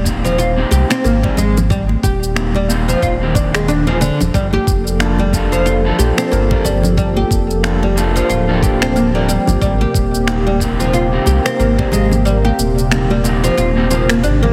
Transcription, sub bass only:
0.00 0.64 D#1 medium
0.72 0.84 C2 medium
1.05 1.28 G#1 medium
1.38 1.96 G#1 medium
2.03 2.95 D#1 medium
3.02 4.10 D#1 medium
4.21 4.30 D#1 medium
4.34 4.58 G1 loud
4.67 5.92 F1 medium
5.99 6.12 A#1 medium
6.32 6.56 G1 medium
6.65 7.24 G1 medium
7.31 8.22 F1 medium
8.30 9.38 D1 medium
9.48 9.57 G1 medium
9.62 9.85 G#1 loud
9.95 11.19 D#1 medium
11.27 11.39 C2 loud
11.59 11.83 G#1 loud
11.93 12.51 G#1 medium
12.59 13.50 D#1 medium
13.58 14.25 D#1 medium
14.23 14.53 G#1 medium

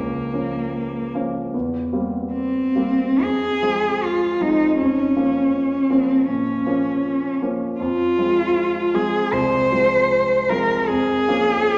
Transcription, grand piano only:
0.00 1.56 C#2 soft
0.00 0.33 F3 soft
0.00 0.34 A#3 soft
0.00 0.34 C#4 soft
0.33 1.10 F3 soft
0.33 1.10 A#3 soft
0.33 1.11 C#4 soft
1.15 1.50 F3 soft
1.15 1.50 A#3 soft
1.15 1.51 C#4 soft
1.54 1.91 E2 soft
1.93 2.72 G3 soft
1.93 2.72 A#3 soft
1.93 2.72 C4 soft
2.75 3.17 G3 soft
2.75 3.17 A#3 soft
2.75 3.17 C4 soft
3.21 3.62 F2 soft
3.62 4.36 F3 soft
3.62 4.36 G#3 soft
3.62 4.37 C4 soft
4.40 4.75 F3 soft
4.40 4.75 G#3 soft
4.40 4.75 C4 soft
4.79 5.15 F2 soft
5.16 5.87 F3 soft
5.16 5.87 A#3 soft
5.16 5.87 C#4 soft
5.90 6.24 F3 soft
5.90 6.25 A#3 soft
5.90 6.25 C#4 soft
6.28 6.66 A#2 soft
6.66 7.38 F3 soft
6.66 7.38 A#3 soft
6.66 7.38 C#4 soft
7.42 7.76 F3 soft
7.42 7.76 A#3 soft
7.42 7.76 C#4 soft
7.80 8.16 F2 soft
8.18 8.90 F3 soft
8.18 8.90 G#3 soft
8.18 8.90 C4 soft
8.94 9.28 F3 soft
8.94 9.29 G#3 soft
8.94 9.29 C4 soft
9.32 9.70 C2 soft
9.72 10.45 F3 soft
9.72 10.45 G#3 soft
9.72 10.46 C4 soft
10.50 10.84 F3 soft
10.50 10.84 G#3 soft
10.50 10.85 C4 soft
10.90 11.26 F2 soft
11.28 11.77 F3 soft
11.28 11.77 A#3 soft
11.28 11.77 C#4 soft

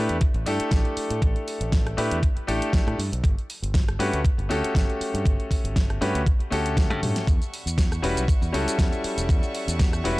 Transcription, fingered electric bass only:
0.10 0.19 E2 medium
0.34 0.44 A1 medium
0.46 0.57 G2 medium
0.60 muted fingered electric bass stroke soft
0.72 0.83 A1 medium
0.97 muted fingered electric bass stroke soft
1.10 1.20 A2 medium
1.22 1.33 A1 medium
1.61 1.94 A1 medium
1.98 2.09 A2 medium
2.11 2.21 E2 medium
2.37 muted fingered electric bass stroke soft
2.48 2.59 A1 medium
2.87 2.97 A2 loud
2.99 3.10 G2 loud
3.12 3.22 B1 loud
3.24 3.35 G1 loud
3.62 3.96 G1 medium
3.99 4.10 G2 medium
4.13 4.23 D2 medium
4.25 muted fingered electric bass stroke soft
4.38 4.48 G1 medium
4.50 4.61 D2 medium
4.63 muted fingered electric bass stroke soft
4.75 4.86 G1 medium
5.01 muted fingered electric bass stroke soft
5.14 5.24 G2 medium
5.26 5.37 G1 medium
5.64 5.98 G1 medium
6.01 6.12 G2 medium
6.15 6.24 D2 medium
6.40 muted fingered electric bass stroke soft
6.52 6.90 D2 medium
6.90 7.00 G2 medium
7.02 7.13 G2 medium
7.27 7.38 E2 loud
7.66 8.00 E2 medium
8.03 8.14 E1 medium
8.17 8.26 B1 medium
8.42 8.51 E2 medium
8.53 8.64 C#2 medium
8.67 muted fingered electric bass stroke soft
8.79 8.90 E2 medium
9.04 muted fingered electric bass stroke soft
9.17 9.27 E1 medium
9.29 9.40 E2 loud
9.68 10.01 E2 medium
10.05 10.16 E1 medium

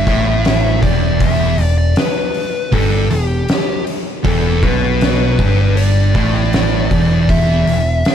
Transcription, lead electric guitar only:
0.00 0.86 E5 loud
0.82 1.22 D5 loud
1.21 1.62 E5 loud
1.62 1.74 D5 loud
1.78 1.98 D5 medium
1.98 2.75 B4 medium
2.73 3.10 A4 medium
3.11 3.83 G4 medium
4.25 4.60 A4 medium
4.63 5.76 B4 medium
5.77 7.20 D5 loud
7.21 7.28 D5 medium
7.30 8.14 E5 loud

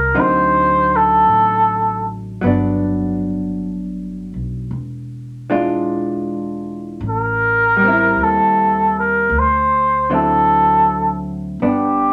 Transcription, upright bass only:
0.12 1.23 D2 medium
1.27 2.38 A1 medium
2.43 4.31 G1 medium
4.34 4.69 B1 medium
4.71 6.97 E1 medium
7.01 8.12 A1 medium
8.16 9.27 D#2 medium
9.30 11.56 D2 medium
11.60 12.12 G1 medium

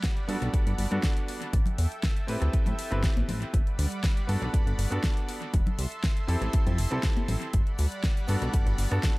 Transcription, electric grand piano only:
0.28 0.88 B3 medium
0.28 0.89 D4 medium
0.28 0.89 F#4 medium
0.28 0.89 A4 medium
0.91 1.52 B3 medium
0.91 1.52 D4 medium
0.91 1.52 F#4 medium
0.91 1.53 A4 medium
2.27 2.88 C4 medium
2.27 2.88 E4 medium
2.27 2.88 G4 medium
2.27 2.89 B4 medium
2.91 3.52 C4 medium
2.91 3.52 E4 medium
2.91 3.52 G4 medium
2.91 3.53 B4 loud
4.27 4.88 B3 medium
4.27 4.88 D4 medium
4.27 4.89 F#4 medium
4.27 4.89 A4 medium
4.90 5.51 B3 medium
4.90 5.52 D4 medium
4.90 5.52 F#4 medium
4.90 5.53 A4 medium
6.27 6.88 C4 medium
6.27 6.88 E4 medium
6.27 6.89 G4 medium
6.27 6.89 A4 medium
6.91 7.52 C4 medium
6.91 7.52 E4 medium
6.91 7.52 G4 medium
6.91 7.53 A4 medium
8.27 8.88 B3 medium
8.27 8.89 D4 medium
8.27 8.89 F#4 medium
8.27 8.89 A4 medium
8.91 9.19 B3 medium
8.91 9.19 D4 medium
8.91 9.19 F#4 medium
8.91 9.19 A4 medium

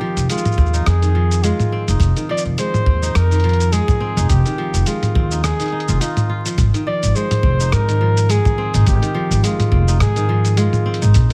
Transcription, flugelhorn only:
0.00 0.30 G4 loud
0.30 0.89 F4 medium
0.87 1.46 G#4 loud
1.44 1.89 F4 medium
2.31 2.43 D5 loud
2.59 3.18 C5 loud
3.16 3.74 A#4 loud
3.73 4.31 G#4 loud
4.29 4.88 G4 loud
4.87 5.43 F4 medium
5.44 6.02 G#4 loud
6.01 6.45 F4 medium
6.87 7.17 D5 loud
7.16 7.74 C5 loud
7.73 8.32 A#4 loud
8.31 8.89 G#4 loud
8.87 9.46 G4 loud
9.45 10.01 F4 medium
10.01 10.60 G#4 loud
10.58 11.03 F4 medium

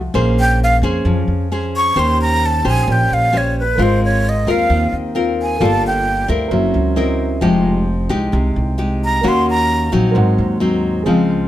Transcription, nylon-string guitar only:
0.00 0.12 F3 medium
0.14 1.03 A#3 medium
0.14 0.79 C#4 medium
0.14 0.79 G#4 medium
0.14 0.79 C5 medium
0.83 1.47 C#4 medium
0.83 1.47 G#4 medium
0.83 1.48 C5 medium
1.06 1.94 F3 medium
1.52 1.93 C#4 medium
1.52 1.93 G#4 medium
1.52 1.93 C5 medium
1.96 2.85 D#3 medium
1.96 2.61 C#4 medium
1.96 2.61 G4 medium
1.96 2.61 C5 medium
2.64 3.29 C#4 medium
2.64 3.29 G4 medium
2.64 3.29 C5 medium
2.87 3.76 A#2 medium
3.33 3.62 C#4 medium
3.33 3.62 G4 medium
3.33 3.63 C5 medium
3.78 4.67 G#3 medium
3.78 4.43 C4 medium
3.78 4.43 F4 medium
3.78 4.43 A#4 medium
4.47 5.12 C4 medium
4.47 5.12 F4 medium
4.47 5.12 A#4 medium
4.70 5.58 D#3 medium
5.15 5.57 C4 soft
5.15 5.57 F4 medium
5.15 5.57 A#4 medium
5.61 6.49 G3 medium
5.61 6.25 A#3 medium
5.61 6.25 F4 medium
5.61 6.25 A4 medium
6.28 6.93 C4 medium
6.28 6.93 E4 medium
6.28 6.93 A#4 medium
6.51 7.40 F#3 medium
6.96 7.38 C4 medium
6.96 7.39 E4 medium
6.96 7.39 A#4 medium
7.41 8.30 F3 medium
7.41 7.87 G#3 medium
7.41 7.87 D#4 medium
7.41 7.87 G4 medium
8.09 8.74 G#3 medium
8.09 8.74 D#4 medium
8.09 8.75 G4 medium
8.32 9.21 C3 medium
8.78 9.20 G#3 medium
8.78 9.20 D#4 medium
8.78 9.21 G4 medium
9.23 9.92 D#3 medium
9.23 9.88 A#3 medium
9.23 9.89 C#4 medium
9.23 9.89 F#4 medium
9.92 10.57 F#3 medium
9.92 10.57 C4 medium
9.92 10.57 D#4 medium
10.15 11.04 G#2 medium
10.60 11.02 F#3 medium
10.60 11.03 C4 medium
10.60 11.03 D#4 medium
11.06 11.48 C#3 medium
11.06 11.48 F3 medium
11.06 11.48 G#3 medium
11.06 11.48 C4 medium

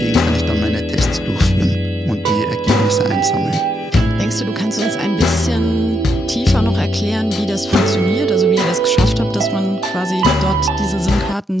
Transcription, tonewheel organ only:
0.00 3.90 E3 medium
0.00 3.90 G#3 medium
0.00 3.89 B3 medium
0.00 3.89 D4 medium
3.94 4.36 F3 medium
3.94 4.36 C4 medium
3.94 4.36 D4 medium
3.94 4.36 G#4 medium
4.37 8.96 B3 medium
4.37 8.95 C#4 medium
4.37 8.96 E4 medium
4.37 8.95 G4 medium
8.99 11.33 B3 medium
8.99 11.33 C#4 medium
8.99 11.33 E4 medium
8.99 11.33 G4 medium

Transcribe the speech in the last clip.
denen kann ich dann meine Tests durchführen und die Ergebnisse einsammeln. Denkst du, du kannst uns ein bisschen tiefer noch erklären, wie das funktioniert, also wie ihr das geschafft habt, dass man quasi dort diese SIM-Karten